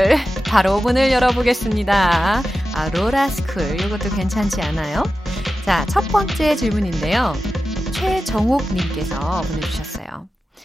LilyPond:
<<
  \new Staff \with { instrumentName = "Ambient pad" } { \time 4/4 \key fis \minor \tempo 4 = 144 <fis fis'>1~ | <fis fis'>1~ | <fis fis'>1 | e'1~ |
e'1~ | e'1 | }
  \new Staff \with { instrumentName = "Acid bass" } { \clef bass \time 4/4 \key fis \minor fis16 r16 fis16 gis16 fis16 a16 r16 gis16 fis16 a16 fis16 gis16 fis16 a16 r16 a16 | fis16 r16 fis16 gis16 fis16 a16 r16 gis16 fis16 a16 fis16 gis16 fis16 a16 r16 a16 | fis16 r16 fis16 gis16 fis16 a16 r16 gis16 fis16 a16 fis16 gis16 fis16 a16 r16 a16 | fis16 r16 fis16 gis16 fis16 a16 r16 gis16 fis16 a16 fis16 gis16 fis16 a16 r16 a16 |
fis16 r16 fis16 gis16 fis16 a16 r16 gis16 fis16 a16 fis16 gis16 fis16 a16 r16 a16 | fis16 r16 fis16 gis16 fis16 a16 r16 gis16 fis16 a16 fis16 gis16 fis16 a16 r16 a16 | }
  \new Staff \with { instrumentName = "Analog synth bass" } { \clef bass \time 4/4 \key fis \minor r8 fis,,16 fis,,16 r8 a,,16 a,,16 r8 fis,,16 fis,,16 r16 fis,,16 r16 fis,,16 | r8 fis,,16 fis,,16 r8 fis,,16 fis,,16 r8 fis,,16 fis,,16 r16 fis,,16 r16 fis,,16 | r8 fis,,16 fis,,16 r8 a,,16 a,,16 r8 fis,,16 fis,,16 r16 fis,,16 r16 fis,,16 | r8 fis,,16 fis,,16 r8 fis,,16 fis,,16 r8 fis,,16 fis,,16 r16 fis,,16 r16 fis,,16 |
r8 fis,,16 fis,,16 r8 a,,16 a,,16 r8 fis,,16 fis,,16 r16 fis,,16 r16 fis,,16 | r8 fis,,16 fis,,16 r8 fis,,16 fis,,16 r8 fis,,16 fis,,16 r16 fis,,16 r16 fis,,16 | }
  \new DrumStaff \with { instrumentName = "Drums" } \drummode { \time 4/4 <hh bd>16 <hh ss>16 hho16 <hh ss>16 <hc hh bd>16 hh16 <hho ss>16 hh16 <hh bd ss>16 hh16 hho16 <hh ss>16 <hc hh bd>16 <hh ss>16 hho16 hh16 | <hh bd ss>16 hh16 <hho ss>16 hh16 <hc hh bd>16 <hh ss>16 hho16 <hh ss>16 <hh bd>16 hh16 <hho ss>16 hh16 <hc hh bd ss>16 hh16 hho16 <hh ss>16 | <hh bd>16 <hh ss>16 hho16 hh16 <hc hh bd ss>16 hh16 <hho ss>16 hh16 <hh bd>16 <hh ss>16 hho16 <hh ss>16 <hc hh bd>16 hh16 <hho ss>16 hh16 | <hh bd>16 hh16 <hho ss>16 hh16 <hc hh bd ss>16 hh16 hho16 <hh ss>16 <hh bd>16 <hh ss>16 hho16 hh16 <hc hh bd ss>16 hh16 <hho ss>16 hh16 |
<hh bd>16 <hh ss>16 hho16 <hh ss>16 <hc hh bd>16 hh16 <hho ss>16 hh16 <hh bd ss>16 hh16 hho16 <hh ss>16 <hc hh bd>16 <hh ss>16 hho16 hh16 | <hh bd ss>16 hh16 <hho ss>16 hh16 <hc hh bd>16 <hh ss>16 hho16 <hh ss>16 <hh bd>16 hh16 <hho ss>16 hh16 <hc hh bd ss>16 hh16 hho16 <hh ss>16 | }
>>